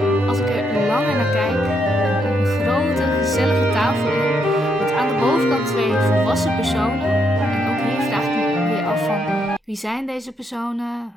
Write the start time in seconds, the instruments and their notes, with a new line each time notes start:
Already playing: lute B3 D4
0.00 cello G2, lute G2 G4, violin D4, recorder G4
0.20 recorder B4
0.37 lute B2, cello B2, recorder B4
0.58 recorder D#5
0.74 cello D3, lute D3, violin F4, recorder D5
1.11 cello G#2, lute G#2, recorder C#5
1.17 recorder C5
1.44 cello F2, lute D4 G4
1.48 lute F2, violin G4, recorder B4
1.68 recorder D#5
1.84 cello G#2, lute G#2, recorder D5
2.05 recorder C5
2.22 cello G2, lute G2, violin D4, recorder B4
2.59 cello F2, lute F2, recorder D5
2.91 lute C4 D#4 G4
2.96 cello D#2, lute D#2, violin D#4, recorder C5
3.32 lute G2, cello G2, recorder A#4
3.69 lute A#2, cello A#2, recorder G#4
4.05 lute D3, cello D3, recorder A#4
4.43 lute D#3, cello D#3, recorder G4, violin G4
4.61 recorder G#4
4.80 cello D3, lute D3, recorder A#4
4.99 recorder G#4
5.17 lute C3, cello C3, violin F4, recorder G#4
5.21 recorder G4
5.36 recorder A#4
5.54 cello A#2, lute A#2, recorder A#4
5.58 recorder G#4
5.74 recorder G4
5.87 lute C4 D#4 G#4
5.91 cello G#2, lute G#2, violin D#4, recorder C5
6.10 recorder D#5
6.26 cello F2, lute F2, recorder D#5
6.47 recorder G5
6.64 cello D#2, lute D#2, violin C4, recorder F5
7.02 cello G2, lute G2, recorder D#5
7.36 cello A#2, lute A#3 D4 A#4
7.40 lute A#2, violin D4, recorder G5 G#5
7.77 cello C3, lute C3, recorder F5
7.98 recorder G#5
8.15 cello D3, lute D3, recorder G5
8.52 cello F3, lute F3, recorder G5
8.56 recorder F5
8.85 lute A#3 D#4 A#4
8.89 lute D#3, cello D#3, violin D#4, recorder D#5
9.09 recorder G5
9.26 cello G3, lute G3, recorder G5
9.47 recorder G#5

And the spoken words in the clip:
als ik er langer naar kijk, een, een grote, gezellige tafel in. Met aan de bovenkant twee volwassen personen. En ook hier vraag ik me weer af van wie zijn deze personen?